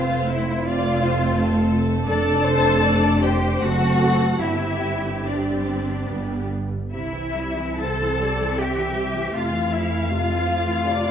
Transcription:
Already playing: F1 A3 C4 F4 C5 F5
0.30 E4 E5
0.65 A3 C4 F4 D5 F5
1.01 C5
1.38 A4
2.08 F1 A3 D4 A4 D5 A5
2.45 C5
2.85 D5
3.23 G4 C5 G5
3.61 F#1 A3 C4 F#4 A4 F#5
4.41 G1 G3 C4 E4 G4 E5
5.26 G3 C4 D4 D5
6.08 G1 G3 B3
6.93 C2 C3 C4 E4 E5
7.14 E3
7.36 G3
7.58 E3
7.79 C3 A4 C5 A5
8.01 E3
8.20 G3 D5
8.39 E3
8.58 C3 G4 E5 G5
8.78 E3
8.97 G3
9.16 E3
9.34 F2 C3 A3 F4 F5
9.54 E3
9.73 F3 E4 E5
9.92 E3
10.11 C3 F4 F5
10.29 E3
10.48 F3
10.67 E3
10.87 C3 D5
11.05 E3

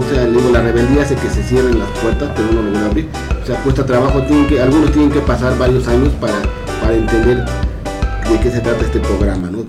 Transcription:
Already playing: A3 D4
0.00 D4 F#4 A4 D5
0.15 C#2, kick, cross-stick
0.37 A3 D4 F#4 A4 D5, closed hi-hat
0.54 B1 F#4, kick
0.76 B3 C#4 D#4 F#4 B4, closed hi-hat
0.94 D#2, kick, cross-stick
1.16 B3 D#4 F#4 B4, closed hi-hat
1.34 B1 D#4, kick
1.55 B3 D#4 F#4 B4, closed hi-hat
1.72 F#1 B4, kick, cross-stick
1.94 B3 D#4 F#4 G4 B4, closed hi-hat
2.12 E2, kick
2.34 B3 E4 G4 B4, closed hi-hat
2.52 D2, kick, cross-stick
2.74 B3 E4 G4 B4, closed hi-hat
2.92 C#2, kick
3.14 B3 E4 G4 B4, closed hi-hat
3.31 G1, kick, cross-stick
3.52 B3 E4 G4 B4, open hi-hat
3.70 A1, kick, hi-hat pedal
3.91 C#4 E4 A4 C#5, closed hi-hat
4.09 C#2 E5, kick, cross-stick
4.32 C#4 E4 A4 C#5, closed hi-hat
4.49 A1, kick
4.71 C#4 E4 A4 C#5, closed hi-hat
4.87 C#2, kick, cross-stick
5.10 C#4 E4 A4 C#5, open hi-hat
5.27 D2, kick, hi-hat pedal
5.49 D4 F#4 A4 D5, closed hi-hat
5.66 B1, kick, cross-stick
5.88 C#2 D4 F#4 A4 D5, closed hi-hat
6.06 D2, kick
6.27 D4 F#4 A4 D5, closed hi-hat
6.44 F#1 B4, kick, cross-stick
6.67 D4 F#4 G4 A4 D5, closed hi-hat
6.84 G1, kick
7.06 D4 G4 B4 D5 G5, closed hi-hat
7.23 B1, kick, cross-stick
7.46 D4 G4 B4 D5, closed hi-hat
7.63 G1, kick
7.85 D4 G4 B4 D5, closed hi-hat
8.02 G1 G5, kick, cross-stick
8.25 D4 G4 B4 D5 E5, closed hi-hat
8.41 A1, kick
8.64 C#4 E4 A4 C#5, closed hi-hat
8.80 C#2, kick, cross-stick
9.02 C#4 E4 A4 C#5, closed hi-hat
9.21 A1, kick

